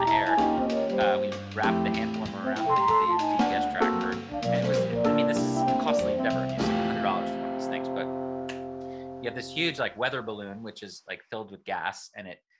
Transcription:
0.00 0.23 E1 medium
0.06 0.25 E4 medium
0.06 cross-stick medium
0.06 hi-hat pedal medium
0.06 ride medium
0.11 0.28 A5 medium
0.26 0.37 E4 medium
0.26 0.39 G#5 medium
0.26 muted upright bass stroke soft
0.26 ride soft
0.37 0.97 D#2 medium
0.37 1.24 A#3 medium
0.37 1.24 C#4 medium
0.37 0.56 D#4 medium
0.37 1.24 F4 medium
0.37 1.24 G4 medium
0.37 0.58 G5 medium
0.37 kick soft
0.37 snare soft
0.37 ride medium
0.58 0.68 C4 medium
0.58 0.71 D#5 medium
0.58 kick soft
0.69 0.87 A#3 medium
0.69 hi-hat pedal medium
0.69 ride medium
0.73 0.90 C#5 medium
0.89 1.18 G3 medium
0.89 1.19 C5 medium
0.89 ride soft
1.00 1.60 G2 medium
1.00 kick soft
1.00 ride medium
1.32 cross-stick medium
1.32 hi-hat pedal soft
1.32 ride medium
1.51 ride soft
1.63 1.92 F2 medium
1.63 2.49 A3 medium
1.63 2.49 C4 medium
1.63 2.49 E4 medium
1.63 2.49 G4 medium
1.63 kick soft
1.63 ride medium
1.92 2.22 E2 medium
1.92 hi-hat pedal medium
1.92 ride medium
2.14 ride soft
2.25 2.63 A2 medium
2.25 kick soft
2.25 ride medium
2.44 2.55 C4 medium
2.44 2.57 E5 medium
2.56 2.65 E4 medium
2.56 2.67 G5 medium
2.56 cross-stick medium
2.56 hi-hat pedal soft
2.56 ride medium
2.67 2.76 C3 medium
2.67 2.76 A4 medium
2.67 2.78 C6 medium
2.76 2.87 G#2 medium
2.76 2.86 G4 medium
2.76 2.88 A#5 medium
2.76 ride soft
2.88 3.34 A2 medium
2.88 3.05 A4 medium
2.88 kick soft
2.88 ride medium
2.92 3.08 C6 loud
3.08 3.18 F4 medium
3.08 3.20 A5 medium
3.19 3.36 D#4 medium
3.19 3.38 G#5 medium
3.19 hi-hat pedal medium
3.19 ride medium
3.38 3.66 D4 medium
3.38 3.67 F#5 medium
3.38 muted upright bass stroke soft
3.38 snare medium
3.38 ride medium
3.50 3.88 D2 medium
3.80 4.11 A#3 medium
3.80 4.11 C4 medium
3.80 4.11 F#4 medium
3.80 4.11 A4 medium
3.80 cross-stick medium
3.80 hi-hat pedal soft
3.80 ride medium
3.91 4.00 F#2 medium
4.01 4.11 D2 medium
4.01 ride soft
4.12 4.42 G1 medium
4.12 kick soft
4.12 ride medium
4.30 4.41 D4 medium
4.30 4.43 F5 medium
4.30 kick soft
4.42 4.73 B1 medium
4.42 4.60 A#3 medium
4.42 4.62 D5 medium
4.42 kick soft
4.42 hi-hat pedal medium
4.42 ride medium
4.54 snare soft
4.61 4.72 A3 medium
4.61 4.74 C5 medium
4.61 snare soft
4.61 ride soft
4.73 5.04 A#1 medium
4.73 4.89 G3 medium
4.73 4.93 A#4 medium
4.73 kick soft
4.73 snare soft
4.73 ride medium
4.90 5.31 A#3 medium
4.90 kick soft
4.95 5.34 D5 medium
5.04 5.35 A1 medium
5.04 5.34 A#3 medium
5.04 5.34 D4 medium
5.04 5.36 F4 medium
5.04 5.36 A4 medium
5.04 kick soft
5.04 hi-hat pedal medium
5.04 ride medium
5.35 5.66 C2 medium
5.35 6.22 A#3 soft
5.35 6.22 D4 soft
5.35 6.22 E4 soft
5.35 6.22 G4 medium
5.35 kick soft
5.35 ride medium
5.54 5.65 E4 medium
5.54 5.67 G5 medium
5.66 5.97 D2 medium
5.66 5.84 C4 medium
5.66 5.87 E5 medium
5.66 kick soft
5.66 hi-hat pedal medium
5.66 ride medium
5.86 5.97 A#3 medium
5.86 5.99 D5 medium
5.86 ride soft
5.98 6.29 E2 medium
5.98 6.16 G3 medium
5.98 6.18 C5 medium
5.98 kick soft
5.98 ride medium
6.16 6.51 C4 medium
6.16 6.52 E5 medium
6.30 6.60 C2 medium
6.30 kick soft
6.30 hi-hat pedal soft
6.30 ride medium
6.49 ride soft
6.59 10.56 F1 medium
6.59 10.59 F2 medium
6.59 9.85 C3 medium
6.59 10.60 E3 medium
6.59 10.59 F3 medium
6.59 10.60 A3 medium
6.59 10.60 G4 medium
6.59 10.56 F5 medium
6.59 kick medium
6.59 snare medium
6.59 crash medium

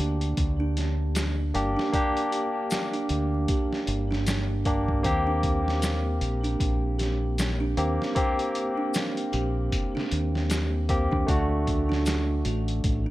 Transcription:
0.00 0.34 D2 medium
0.00 1.50 A#3 medium
0.00 1.50 D4 medium
0.00 0.58 G4 medium
0.00 1.51 G4 medium
0.21 closed hi-hat soft
0.37 1.51 D2 medium
0.37 kick medium
0.37 closed hi-hat medium
0.60 0.75 D4 medium
0.77 snare soft
0.77 closed hi-hat medium
1.15 1.75 G4 medium
1.15 snare loud
1.15 closed hi-hat medium
1.15 maracas medium
1.54 1.75 G1 medium
1.54 1.89 A#3 medium
1.54 1.90 D4 medium
1.54 1.90 G4 medium
1.54 closed hi-hat medium
1.76 1.92 D4 medium
1.76 snare soft
1.93 4.62 A#3 medium
1.93 4.62 D4 medium
1.93 4.63 G4 loud
1.93 kick loud
1.93 closed hi-hat medium
2.17 closed hi-hat soft
2.32 2.92 G4 medium
2.32 closed hi-hat medium
2.71 snare loud
2.71 closed hi-hat medium
2.71 maracas medium
2.93 3.09 D4 medium
2.93 closed hi-hat soft
3.09 3.45 D2 medium
3.09 closed hi-hat medium
3.48 4.08 G4 medium
3.48 kick loud
3.48 closed hi-hat medium
3.73 snare soft
3.87 5.02 G1 medium
3.87 closed hi-hat medium
4.11 4.26 D4 medium
4.11 snare soft
4.26 snare loud
4.26 closed hi-hat medium
4.26 maracas medium
4.65 5.01 A#3 medium
4.65 5.01 D4 medium
4.65 5.05 G4 medium
4.65 5.01 G4 medium
4.65 kick medium
4.65 closed hi-hat medium
4.88 kick medium
5.03 6.18 D#2 medium
5.03 7.73 A#3 medium
5.03 7.73 C4 medium
5.03 7.74 G4 loud
5.03 kick loud
5.03 closed hi-hat medium
5.27 5.43 D4 medium
5.43 kick medium
5.43 closed hi-hat medium
5.68 snare soft
5.82 6.42 G4 medium
5.82 snare loud
5.82 closed hi-hat medium
5.82 maracas medium
6.21 6.57 A#1 medium
6.21 closed hi-hat medium
6.44 6.59 D4 medium
6.44 closed hi-hat soft
6.60 7.74 A#1 medium
6.60 kick loud
6.60 closed hi-hat medium
6.99 7.59 G4 medium
6.99 snare soft
6.99 closed hi-hat medium
7.38 snare loud
7.38 closed hi-hat medium
7.38 maracas medium
7.60 7.76 D4 loud
7.77 7.98 D#2 medium
7.77 8.12 A#3 medium
7.77 8.13 C4 medium
7.77 8.13 G4 medium
7.77 closed hi-hat medium
8.02 snare soft
8.15 10.85 A#3 medium
8.15 10.85 C4 medium
8.15 8.76 G4 medium
8.15 10.86 G4 medium
8.15 kick loud
8.15 closed hi-hat medium
8.39 closed hi-hat soft
8.55 closed hi-hat medium
8.77 8.93 D4 medium
8.94 snare loud
8.94 closed hi-hat medium
8.94 maracas medium
9.17 closed hi-hat soft
9.33 9.69 A#1 medium
9.33 9.93 G4 medium
9.33 closed hi-hat medium
9.72 kick loud
9.72 closed hi-hat medium
9.95 10.10 D4 medium
9.95 snare soft
10.12 11.12 D#2 medium
10.12 closed hi-hat medium
10.35 snare soft
10.50 11.10 G4 medium
10.50 snare loud
10.50 closed hi-hat medium
10.50 maracas medium
10.89 11.24 A#3 medium
10.89 11.25 C4 medium
10.89 11.25 G4 medium
10.89 kick medium
10.89 closed hi-hat medium
11.12 11.26 D#2 medium
11.12 11.27 D4 medium
11.12 kick medium
11.26 12.42 D2 medium
11.26 13.11 A3 medium
11.26 13.11 D4 medium
11.26 11.88 F#4 medium
11.26 13.11 F#4 medium
11.26 kick loud
11.26 closed hi-hat medium
11.67 kick medium
11.67 closed hi-hat medium
11.89 12.05 D4 medium
11.89 snare soft
12.06 snare loud
12.06 closed hi-hat medium
12.06 maracas medium
12.45 12.80 A1 medium
12.45 13.05 F#4 medium
12.45 closed hi-hat medium
12.68 closed hi-hat soft
12.84 13.11 A1 medium
12.84 kick medium
12.84 closed hi-hat medium
13.06 13.11 D4 medium

